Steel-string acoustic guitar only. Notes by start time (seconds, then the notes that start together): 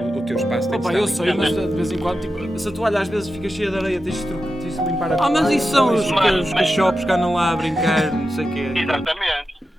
Already playing: G2 E3 A#3 C4
0.38 G2 G4
1.06 C4
1.40 F2 F3 A3 D#4
1.73 A3
2.06 F3 D#4
2.40 A3
3.07 C3 D#4
3.75 D#4
4.08 C3 C4 D#4 F#4
4.42 F#4
4.75 D#4
5.09 D#3
5.42 C3 G#3 C4 G#4
5.76 G#4
6.09 C#3
6.42 D#3
6.75 F2 A#3 C4
7.11 C4
7.44 C4
7.77 F3
8.10 F#2 A#3 C#4 F#4
8.45 F#4
8.79 C#4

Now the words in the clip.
O, o teu espaço tem Oh, de pá, estar eu sei, limpinho. mas de vez em quando, tipo, se a toalha às vezes fica cheia de areia, tens de, tru- tens de limpar a Ah, toalha. mas isso são não os. Mas- os mas- cachopos que andam lá a brincar, não sei o quê. Exatamente.